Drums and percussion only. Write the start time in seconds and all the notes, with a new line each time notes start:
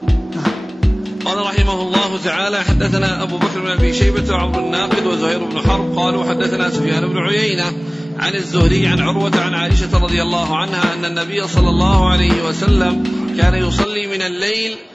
0.08 kick, closed hi-hat
0.32 closed hi-hat
0.45 snare, clap, closed hi-hat
0.69 closed hi-hat
0.83 kick, closed hi-hat
1.06 closed hi-hat
1.21 closed hi-hat
1.44 closed hi-hat
1.58 kick, closed hi-hat
1.80 closed hi-hat
1.94 snare, clap, closed hi-hat
2.17 closed hi-hat
2.33 closed hi-hat
2.55 closed hi-hat
2.68 kick, closed hi-hat
2.92 closed hi-hat
3.06 closed hi-hat
3.29 closed hi-hat
3.41 snare, clap, closed hi-hat
3.66 closed hi-hat
3.78 kick, closed hi-hat
4.01 kick, closed hi-hat
4.17 closed hi-hat
4.40 closed hi-hat
4.54 closed hi-hat
4.76 closed hi-hat
4.91 snare, clap, closed hi-hat
5.13 closed hi-hat
5.29 closed hi-hat
5.51 closed hi-hat
5.65 kick, snare
8.60 kick, closed hi-hat
8.85 closed hi-hat
8.97 closed hi-hat
9.20 closed hi-hat
9.33 snare, clap, closed hi-hat
9.57 closed hi-hat
9.70 kick, closed hi-hat
9.93 kick, closed hi-hat
10.08 closed hi-hat
10.31 closed hi-hat
10.46 closed hi-hat
10.68 closed hi-hat
10.82 snare, clap, closed hi-hat
11.05 closed hi-hat
11.21 closed hi-hat
11.43 closed hi-hat
11.57 kick, closed hi-hat
11.81 closed hi-hat
11.93 kick, closed hi-hat
12.18 closed hi-hat
12.30 snare, clap, closed hi-hat
12.54 closed hi-hat
12.68 kick, closed hi-hat
12.90 closed hi-hat
13.05 closed hi-hat
13.28 closed hi-hat
13.42 kick, closed hi-hat
13.64 closed hi-hat
13.78 snare, clap, closed hi-hat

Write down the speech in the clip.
نعم. قال رحمه الله تعالى حدثنا أبو بكر بن أبي شيبة وعمر الناقد وزهير بن حرب قالوا حدثنا سفيان بن عيينة عن الزهري عن عروة عن عائشة رضي الله عنها أن النبي صلى الله عليه وسلم كان يصلي من الليل